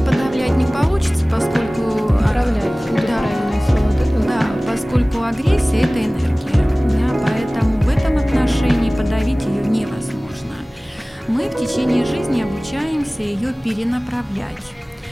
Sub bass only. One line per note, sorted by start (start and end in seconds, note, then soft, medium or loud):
0.47 0.66 D#2 loud
0.83 1.35 D#2 loud
2.10 2.24 C2 medium
2.26 2.59 A#1 medium
3.52 3.67 C2 medium
3.69 4.21 C#2 loud
4.96 5.10 B1 medium
5.47 5.81 C#2 medium
6.18 6.37 D#2 medium
6.54 7.07 C#2 loud
7.82 8.30 B1 medium
8.33 8.70 A#1 medium
8.68 9.02 G#1 loud
9.04 9.38 B1 medium